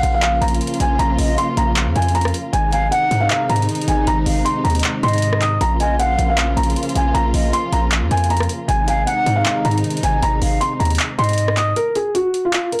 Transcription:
Already playing: C#3 F3 A#3 F4 F5 F#5
0.03 A#1, closed hi-hat
0.14 F5
0.22 F5, clap, closed hi-hat
0.41 A#1 A#5, closed hi-hat
0.48 closed hi-hat
0.55 closed hi-hat
0.61 closed hi-hat
0.67 closed hi-hat
0.74 closed hi-hat
0.80 A#1 G#5, closed hi-hat
0.99 A#1 A#5, closed hi-hat
1.18 A#1 D#5, open hi-hat
1.38 C6, closed hi-hat
1.57 A#1 A#5, closed hi-hat
1.76 clap, closed hi-hat
1.86 F2
1.96 F2 G#5, closed hi-hat
2.02 closed hi-hat
2.08 closed hi-hat
2.15 A#5, closed hi-hat
2.21 cross-stick, closed hi-hat
2.28 closed hi-hat
2.34 closed hi-hat
2.53 G#1 C3 D#3 G#3 D#4 G#5, closed hi-hat
2.72 F5 G#5, closed hi-hat
2.91 F#5, closed hi-hat
3.11 G#2, closed hi-hat
3.20 F5
3.30 F5, clap, closed hi-hat
3.49 G#2 A#5, closed hi-hat
3.56 closed hi-hat
3.62 closed hi-hat
3.69 closed hi-hat
3.75 closed hi-hat
3.81 closed hi-hat
3.88 G#1 G#5, closed hi-hat
4.07 G#1 A#5, closed hi-hat
4.26 G#1 F5, open hi-hat
4.45 C6, closed hi-hat
4.64 D#2 A#5, closed hi-hat
4.70 closed hi-hat
4.75 closed hi-hat
4.79 closed hi-hat
4.84 clap, closed hi-hat
5.03 G#2 D#5 C6, closed hi-hat
5.08 closed hi-hat
5.13 closed hi-hat
5.18 closed hi-hat
5.22 closed hi-hat
5.33 cross-stick
5.42 D#6, clap, closed hi-hat
5.61 A#1 C#3 F3 A#3 F4 A#5, closed hi-hat
5.80 D#5 G#5, closed hi-hat
5.99 F5 F#5, closed hi-hat
6.19 A#1, closed hi-hat
6.30 F5
6.38 clap, closed hi-hat
6.57 A#1 A#5, closed hi-hat
6.63 closed hi-hat
6.70 closed hi-hat
6.76 closed hi-hat
6.83 closed hi-hat
6.89 closed hi-hat
6.96 A#1 G#5, closed hi-hat
7.14 A#1 A#5, closed hi-hat
7.34 A#1 D#5, open hi-hat
7.53 C6, closed hi-hat
7.72 A#1 A#5, closed hi-hat
7.92 clap, closed hi-hat
8.02 F2
8.11 F2 G#5, closed hi-hat
8.17 closed hi-hat
8.24 closed hi-hat
8.30 A#5, closed hi-hat
8.37 cross-stick, closed hi-hat
8.43 closed hi-hat
8.49 closed hi-hat
8.68 G#1 C3 D#3 G#3 D#4 G#5, closed hi-hat
8.88 F5 G#5, closed hi-hat
9.07 F#5, closed hi-hat
9.26 G#2, closed hi-hat
9.36 F5
9.46 F5, clap, closed hi-hat
9.65 G#2 A#5, closed hi-hat
9.71 closed hi-hat
9.78 closed hi-hat
9.84 closed hi-hat
9.90 closed hi-hat
9.97 closed hi-hat
10.03 G#1 G#5, closed hi-hat
10.23 G#1 A#5, closed hi-hat
10.42 G#1 F5, open hi-hat
10.61 C6, closed hi-hat
10.80 D#2 A#5, closed hi-hat
10.85 closed hi-hat
10.90 closed hi-hat
10.95 closed hi-hat
10.99 clap, closed hi-hat
11.19 G#2 D#5 C6, closed hi-hat
11.24 closed hi-hat
11.29 closed hi-hat
11.33 closed hi-hat
11.38 closed hi-hat
11.48 cross-stick
11.57 D#6, clap, closed hi-hat
11.76 A#4, closed hi-hat
11.95 G#4, closed hi-hat
12.15 F#4, closed hi-hat
12.34 closed hi-hat
12.45 F4
12.53 F4, clap, closed hi-hat
12.72 A#4, closed hi-hat

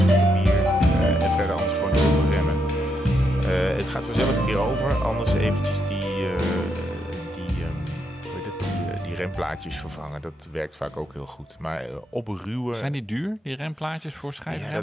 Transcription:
Already playing: F#2 F#3 C4 E4 F#4
0.09 F5, ride
0.46 D5, kick, ride
0.66 G5
0.80 E2 C3 A#3 D4 E4 G4, kick, ride
1.02 D5
1.21 G5, ride
1.58 D5, ride
1.92 D2 C3 A#3 D4 E4, snare, ride
1.96 A#4
2.33 ride
2.69 ride
3.05 C2, kick, ride
3.42 ride
3.80 ride
4.14 A1 C3 A#3 D4 E4, snare, ride
4.19 D5
4.37 C5
4.53 D5, ride
4.74 D5
4.90 C5, kick, ride
5.12 D5
5.24 G1 G3 B3 D4 F4 A4 A5, kick, ride
5.29 D5
5.45 D5
5.64 D5, ride
6.01 B4, ride
6.35 E1 G3 B3 F4 A4
6.39 snare, ride
6.75 ride
7.12 ride
7.48 F1, kick, ride
7.87 ride
8.23 A#4, ride
8.60 G1 G3 B3 F4 A4, snare, ride
8.64 F5
8.97 D5, ride
9.34 G5, kick, ride
9.69 D2 D3 F3 F#3 C4 C#4 E4 G4 A#4 F#5, kick, ride
10.06 C4 E4 F#4 A4, ride
10.44 ride
10.80 C2 D3 F#3 C4 E4 E5, snare, ride
11.01 A5
11.18 ride
11.22 E5
11.41 E5
11.55 A5, kick, ride
11.78 E5
11.91 E2, kick, ride
11.96 D5
12.30 ride
12.67 ride
13.01 F#2 D3 F#3 C4 E4, high tom
13.23 high tom
13.61 snare
13.78 floor tom
13.98 snare

